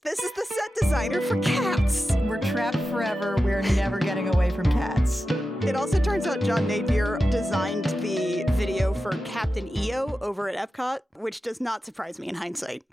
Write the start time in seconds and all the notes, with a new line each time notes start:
0.19 B4
0.51 A4
0.81 G2 E3 B3 D4 D5, kick, closed hi-hat
1.13 E3 B3 D4 B4, closed hi-hat
1.30 G2, closed hi-hat
1.46 G2 B2 E3 B3 D4, snare, closed hi-hat
1.77 G2 B3 D4 D5, kick, closed hi-hat
1.94 closed hi-hat
2.09 F#2 E3 B3 D4 E5, kick, closed hi-hat
2.41 G2 E3 B3 D4 D5, closed hi-hat
2.57 closed hi-hat
2.72 G2 E3 B3 D4, snare, closed hi-hat
3.04 E3 B3 D4 D5, closed hi-hat
3.22 closed hi-hat
3.36 B2 F#3 A3 D4, kick, closed hi-hat
3.69 F#3 A3 D4, kick, closed hi-hat
3.85 B2, closed hi-hat
4.00 B2 F#3 A3 D4, snare, closed hi-hat
4.32 F#3 A3 D4, kick, closed hi-hat
4.50 closed hi-hat
4.64 B2 D3 F#3 A3 D4, kick, closed hi-hat
4.96 B2 F#3 A3 D4, kick, closed hi-hat
5.12 closed hi-hat
5.28 B2 F#3 A3 D4 B4, snare, closed hi-hat
5.59 G2 E3 B3 D4 A4, closed hi-hat
5.78 closed hi-hat
5.91 G2 E3 B3 D4 D5, kick, closed hi-hat
6.23 E3 B3 D4 B4, closed hi-hat
6.41 G2, closed hi-hat
6.55 G2 E3 B3 D4, snare, closed hi-hat
6.87 B2 E3 B3 D4 D5, kick, closed hi-hat
7.06 closed hi-hat
7.20 G2 E3 B3 D4 E5, kick, closed hi-hat
7.52 F#2 E3 B3 D4 D5, closed hi-hat
7.68 closed hi-hat
7.84 E3 B3 D4, snare, closed hi-hat
8.17 E3 B3 D#5, closed hi-hat
8.33 closed hi-hat
8.47 B2 D#3 A3 C4, kick, closed hi-hat
8.64 closed hi-hat
8.79 D#3 A3 C4, kick, closed hi-hat
8.95 B2, closed hi-hat
9.11 B2 D#3 A3 C4, snare, closed hi-hat
9.43 D#3 A3 C4, kick, closed hi-hat
9.60 closed hi-hat
9.75 B2 D#3 A3 C4, kick, closed hi-hat
9.92 closed hi-hat
10.06 B2 D#3 A3 C4, kick, closed hi-hat
10.23 closed hi-hat
10.39 B2 D#3 A3 C4, snare, closed hi-hat
10.57 snare
10.70 D#3 A3 C4, closed hi-hat
10.88 closed hi-hat